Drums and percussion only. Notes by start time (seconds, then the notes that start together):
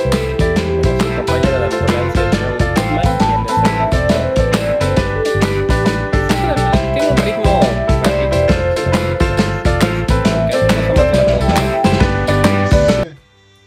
0.12 snare, clap, closed hi-hat, tambourine
0.39 kick, closed hi-hat, tambourine
0.56 snare, closed hi-hat, tambourine
0.83 kick, closed hi-hat, tambourine
0.99 snare, clap, closed hi-hat, tambourine
1.27 closed hi-hat, tambourine
1.43 kick, snare, closed hi-hat, tambourine
1.71 closed hi-hat, tambourine
1.88 snare, clap, closed hi-hat, tambourine
2.15 kick, closed hi-hat, tambourine
2.32 snare, closed hi-hat, tambourine
2.59 kick, closed hi-hat, tambourine
2.76 snare, clap, closed hi-hat, tambourine
3.03 kick, closed hi-hat, tambourine
3.20 snare, closed hi-hat, tambourine
3.48 closed hi-hat, tambourine
3.65 snare, clap, closed hi-hat, tambourine
3.92 kick, closed hi-hat, tambourine
4.09 snare, closed hi-hat, tambourine
4.36 kick, closed hi-hat, tambourine
4.53 snare, clap, closed hi-hat, tambourine
4.81 closed hi-hat, tambourine
4.96 kick, snare, closed hi-hat, tambourine
5.25 closed hi-hat, tambourine
5.41 snare, clap, closed hi-hat, tambourine
5.69 kick, closed hi-hat, tambourine
5.86 snare, closed hi-hat, tambourine
6.13 kick, closed hi-hat
6.29 snare, clap, closed hi-hat, tambourine
6.57 closed hi-hat, tambourine
6.73 kick, snare, closed hi-hat, tambourine
6.99 closed hi-hat, tambourine
7.17 snare, clap, closed hi-hat, tambourine
7.44 kick, closed hi-hat, tambourine
7.61 snare, closed hi-hat, tambourine
7.89 kick, closed hi-hat
8.05 snare, clap, closed hi-hat, tambourine
8.33 closed hi-hat, tambourine
8.49 kick, snare, closed hi-hat
8.76 closed hi-hat, tambourine
8.93 snare, clap, closed hi-hat, tambourine
9.20 kick, closed hi-hat, tambourine
9.37 snare, closed hi-hat, tambourine
9.65 kick, closed hi-hat, tambourine
9.81 snare, clap, closed hi-hat, tambourine
10.08 kick, closed hi-hat, tambourine
10.25 snare, closed hi-hat, tambourine
10.51 closed hi-hat, tambourine
10.69 snare, clap, closed hi-hat, tambourine
10.96 kick, closed hi-hat, tambourine
11.13 snare, tambourine
11.27 snare
11.41 tambourine
11.48 snare
11.56 snare, clap, tambourine
11.84 snare, tambourine
11.92 snare
12.00 kick, snare, ride
12.27 ride, tambourine
12.44 snare, clap, ride, tambourine
12.71 kick, ride, tambourine
12.88 snare, ride, tambourine